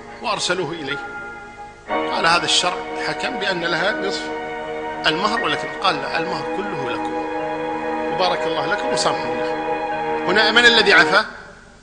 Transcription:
Already playing: double bass section A#1, cello section A#2, violin section G#4, grand piano G#5 G#6
0.91 grand piano F6
1.89 cello section D#2, double bass section D#2, marimba D#3, violin section D#4 A#4 F#5, grand piano C#5 C#6
2.41 marimba D#4
2.90 marimba D#4
3.40 marimba D#3
3.87 marimba D#4, grand piano F#6
4.40 marimba D#3
4.90 marimba D#3
5.37 grand piano A#6
5.42 marimba D#3
5.89 cello section D#2, double bass section D#2, marimba D#3, violin section D#4 B4 G#5
6.41 marimba D#4
6.90 marimba D#4
7.40 marimba D#3
7.91 marimba D#4
8.40 marimba D#3
8.91 marimba D#3
9.42 marimba D#3
9.89 cello section D#2, double bass section D#2, marimba D#3, violin section D#4 A#4
10.41 marimba D#4
10.91 marimba D#4, violin section F#5

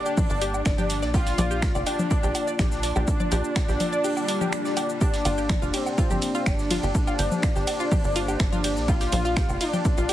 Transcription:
Already playing: analog synth pad A#3 D4 G4 D5, analog synth lead D4
0.06 synth arpeggio sound G4 G5, shaker
0.17 kick, open hi-hat, low conga, shaker
0.30 analog synth bass G1, synth arpeggio sound D5 D6, shaker
0.41 synth arpeggio sound G4 G5, closed hi-hat, open hi-hat, shaker
0.54 low woodblock, shaker
0.65 analog synth bass G1, synth arpeggio sound D5 D6, finger snap, kick, snare, closed hi-hat, shaker
0.78 synth arpeggio sound G4 G5, closed hi-hat, low conga, shaker
0.90 snare, closed hi-hat, open hi-hat, shaker
1.02 analog synth bass A#1, synth arpeggio sound D5 D6, snare, shaker
1.14 analog synth pad A#3 D4 F4, analog synth lead F4, synth arpeggio sound G4 G5, kick, closed hi-hat, low woodblock, shaker
1.26 snare, open hi-hat, shaker
1.38 analog synth bass A#1, synth arpeggio sound D5 D6, closed hi-hat, open hi-hat, low conga, shaker
1.51 synth arpeggio sound G4 G5, shaker
1.62 finger snap, kick, snare, closed hi-hat, shaker
1.75 analog synth bass F1, synth arpeggio sound D5 D6, closed hi-hat, low woodblock, shaker
1.86 analog synth lead D4, synth arpeggio sound G4 G5, closed hi-hat, open hi-hat, shaker
1.99 low conga, shaker
2.11 synth arpeggio sound D5 D6, kick, closed hi-hat, shaker
2.23 analog synth bass A#1, synth arpeggio sound G4 G5, closed hi-hat, shaker
2.35 closed hi-hat, open hi-hat, low woodblock, shaker
2.47 synth arpeggio sound D5 D6, closed hi-hat, shaker
2.59 analog synth bass A#1, analog synth lead D4, synth arpeggio sound G4 G5, finger snap, kick, snare, closed hi-hat, low conga, shaker
2.72 snare, shaker
2.83 synth arpeggio sound D5 D6, snare, closed hi-hat, open hi-hat, shaker
2.96 analog synth bass A#1, synth arpeggio sound G4 G5, low woodblock, shaker
3.07 kick, closed hi-hat, shaker
3.20 synth arpeggio sound D5 D6, low conga, shaker
3.32 analog synth bass A#1, synth arpeggio sound G4 G5, closed hi-hat, open hi-hat, shaker
3.44 shaker
3.56 synth arpeggio sound D5 D6, finger snap, kick, snare, closed hi-hat, open hi-hat, low woodblock, shaker
3.68 analog synth bass A#1, synth arpeggio sound G4 G5, snare, shaker
3.80 closed hi-hat, open hi-hat, low conga, shaker
3.93 synth arpeggio sound D5 D6, shaker
4.04 synth arpeggio sound G4 G5, open hi-hat, swell, shaker
4.17 low woodblock, shaker
4.28 synth arpeggio sound D5 D6, closed hi-hat, open hi-hat, shaker
4.41 synth arpeggio sound G4 G5, low conga, shaker
4.53 finger snap, closed hi-hat, shaker
4.65 synth arpeggio sound D5 D6, snare, shaker
4.77 synth arpeggio sound G4 G5, closed hi-hat, open hi-hat, low woodblock, shaker
4.89 shaker
5.01 analog synth lead D4, synth arpeggio sound G4 G5, analog synth pad G4 D5, kick, closed hi-hat, shaker
5.14 snare, open hi-hat, shaker
5.25 analog synth bass G1, synth arpeggio sound F4 F5, closed hi-hat, open hi-hat, ride, low woodblock, shaker
5.38 synth arpeggio sound G4 G5, shaker
5.49 finger snap, kick, snare, closed hi-hat, low conga, shaker
5.62 analog synth bass F1, synth arpeggio sound F4 F5, closed hi-hat, shaker
5.74 analog synth lead C4, synth arpeggio sound G4 G5, closed hi-hat, open hi-hat, ride, shaker
5.86 low woodblock, shaker
5.98 synth arpeggio sound F4 F5, kick, closed hi-hat, shaker
6.10 analog synth bass G1, synth arpeggio sound G4 G5, closed hi-hat, low conga, shaker
6.22 closed hi-hat, open hi-hat, ride, shaker
6.35 synth arpeggio sound F4 F5, closed hi-hat, shaker
6.46 analog synth bass G1, analog synth lead D4, synth arpeggio sound G4 G5, finger snap, kick, snare, closed hi-hat, low woodblock, shaker
6.59 snare, shaker
6.70 synth arpeggio sound F4 F5, snare, closed hi-hat, open hi-hat, ride, low conga, shaker
6.83 analog synth bass G1, synth arpeggio sound G4 G5, shaker
6.94 analog synth pad C5, kick, closed hi-hat, shaker
7.07 synth arpeggio sound F4 F5, low woodblock, shaker
7.19 analog synth bass G1, synth arpeggio sound G4 G5, closed hi-hat, open hi-hat, ride, shaker
7.32 low conga, shaker
7.42 synth arpeggio sound F4 F5, finger snap, kick, snare, closed hi-hat, shaker
7.56 analog synth bass G1, synth arpeggio sound G4 G5, snare, shaker
7.67 closed hi-hat, open hi-hat, ride, low woodblock, shaker
7.80 synth arpeggio sound F4 F5, shaker
7.91 synth arpeggio sound G4 G5, kick, open hi-hat, low conga, shaker
8.04 analog synth bass G1, shaker
8.15 synth arpeggio sound F4 F5, closed hi-hat, open hi-hat, ride, shaker
8.28 synth arpeggio sound G4 G5, low woodblock, shaker
8.40 analog synth bass G1, finger snap, kick, snare, closed hi-hat, shaker
8.52 synth arpeggio sound F4 F5, closed hi-hat, low conga, shaker
8.64 synth arpeggio sound G4 G5, snare, closed hi-hat, open hi-hat, ride, shaker
8.77 analog synth bass A#1, snare, shaker
8.88 analog synth pad F4 D5, synth arpeggio sound F4 F5, analog synth lead F4, kick, closed hi-hat, low woodblock, shaker
9.01 synth arpeggio sound G4 G5, snare, open hi-hat, shaker
9.12 analog synth bass A#1, closed hi-hat, open hi-hat, ride, low conga, shaker
9.25 synth arpeggio sound F4 F5, shaker
9.36 synth arpeggio sound G4 G5, finger snap, kick, snare, closed hi-hat, shaker
9.49 analog synth bass F1, closed hi-hat, low woodblock, shaker
9.61 analog synth lead D4, synth arpeggio sound F4 F5, closed hi-hat, open hi-hat, ride, shaker
9.73 synth arpeggio sound G4 G5, low conga, shaker
9.85 kick, closed hi-hat, shaker
9.97 analog synth bass A#1, synth arpeggio sound F4 F5, closed hi-hat, shaker

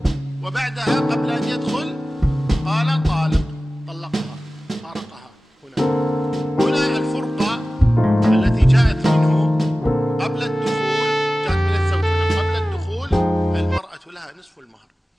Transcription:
0.04 upright bass C#3, brush sweep, snare
0.86 grand piano D#3 B3 C#4 A4, snare
1.42 snare
1.67 brush sweep, snare
2.22 upright bass C#3
2.49 upright bass D#3, snare
3.05 upright bass D#3, snare
3.32 upright bass D3, brush sweep, snare
4.13 snare
4.70 snare
4.95 brush sweep, snare
5.77 grand piano D3 A#3 C4 A4, snare
6.33 snare
6.58 grand piano D#3 A#3 C4 G4, brush sweep, snare
7.40 snare
7.81 upright bass A#2
7.97 grand piano F3 A3 D#4 F4
8.03 upright bass G#2
8.22 upright bass A2, brush sweep, snare
8.45 upright bass A#2
8.61 upright bass C3
8.85 upright bass D3
9.04 upright bass D#3, grand piano F3 A3 D#4 F4, snare
9.60 snare
9.82 upright bass A#2, grand piano D3 A#3
9.86 grand piano C4 A4, brush sweep
10.41 trumpet A4
10.66 snare, hi-hat pedal
11.47 upright bass F2, trumpet G4, brush sweep, snare
12.03 trumpet A4
12.30 snare, hi-hat pedal
13.11 upright bass F2, grand piano F3 G#3 D#4 G5, brush sweep, snare
13.72 trumpet C5

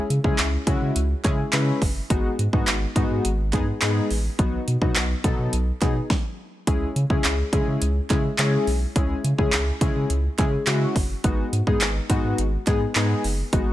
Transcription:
0.10 sub bass C#3, closed hi-hat
0.24 sub bass C#3, synth keys G#3 C#4 E4 G#4, kick
0.38 sub bass C#2, clap, closed hi-hat
0.67 sub bass C#3, synth keys G#3 C#4 E4 F#4, kick, closed hi-hat
0.82 sub bass C#3
0.96 sub bass C#2, closed hi-hat
1.24 sub bass C#3, synth keys G#3 C#4 E4 G#4, kick, clap, closed hi-hat
1.53 sub bass C#3, synth keys G#3 C#4 E4 B4, clap, closed hi-hat
1.82 sub bass F#1, kick, open hi-hat
2.10 sub bass G#1, synth keys G#3 B3 D#4 F#4, kick, closed hi-hat
2.39 sub bass G#2, closed hi-hat
2.53 sub bass G#2, synth keys G#3 B3 D#4 F#4, kick
2.67 sub bass G#1, clap, closed hi-hat
2.96 sub bass G#2, synth keys G#3 B3 D#4 F#4, kick, closed hi-hat
3.10 sub bass G#2
3.25 sub bass G#1, closed hi-hat
3.53 sub bass G#2, synth keys G#3 B3 D#4 G#4, kick, clap, closed hi-hat
3.82 sub bass G#2, synth keys G#3 B3 D#4 G#4, clap, closed hi-hat
4.11 sub bass A1, open hi-hat
4.39 sub bass B1, synth keys F#3 B3 D#4 F#4, kick, closed hi-hat
4.68 sub bass B2, closed hi-hat
4.82 sub bass B2, synth keys F#3 B3 D#4 F#4, kick
4.96 sub bass B1, clap, closed hi-hat
5.24 sub bass B2, synth keys F#3 B3 D#4 A4, kick, closed hi-hat
5.39 sub bass B2
5.53 sub bass B1, closed hi-hat
5.81 sub bass B2, synth keys F#3 B3 D#4 G#4, kick, clap, closed hi-hat
6.10 kick, snare
6.67 sub bass C#2, synth keys G#3 C#4 E4 G#4, kick, closed hi-hat
6.96 sub bass C#3, closed hi-hat
7.10 sub bass C#3, synth keys G#3 C#4 E4 G#4, kick
7.24 sub bass C#2, clap, closed hi-hat
7.53 sub bass C#3, synth keys G#3 C#4 E4 G#4, kick, closed hi-hat
7.67 sub bass C#3
7.82 sub bass C#2, closed hi-hat
8.10 sub bass C#3, synth keys G#3 C#4 E4 G#4, kick, clap, closed hi-hat
8.38 sub bass C#3, synth keys G#3 C#4 E4 G#4, clap, closed hi-hat
8.67 sub bass B1, open hi-hat
8.96 sub bass C#2, synth keys G#3 C#4 E4 G#4, kick, closed hi-hat
9.24 sub bass C#3, closed hi-hat
9.38 sub bass C#3, synth keys G#3 C#4 E4 G#4, kick
9.53 sub bass C#2, clap, closed hi-hat
9.81 sub bass C#3, synth keys G#3 C#4 E4 G#4, kick, closed hi-hat
9.96 sub bass C#3
10.10 sub bass C#2, closed hi-hat
10.38 sub bass C#3, synth keys G#3 C#4 E4 G#4, kick, clap, closed hi-hat
10.67 sub bass C#3, synth keys G#3 C#4 E4 F#4, clap, closed hi-hat
10.96 sub bass F#1, kick, open hi-hat
11.24 sub bass G#1, synth keys G#3 B3 D#4 F#4, kick, closed hi-hat
11.52 sub bass G#2, closed hi-hat
11.67 sub bass G#2, synth keys G#3 B3 D#4 G#4, kick
11.81 sub bass G#1, clap, closed hi-hat
12.10 sub bass G#2, synth keys G#3 B3 D#4 F#4, kick, closed hi-hat
12.24 sub bass G#2
12.38 sub bass G#1, closed hi-hat
12.67 sub bass G#2, synth keys G#3 B3 D#4 G#4, kick, clap, closed hi-hat
12.95 sub bass G#2, synth keys G#3 B3 D#4 G#4, clap, closed hi-hat
13.24 sub bass F#1, open hi-hat
13.53 sub bass G#1, synth keys G#3 B3 D#4 F#4, kick, closed hi-hat

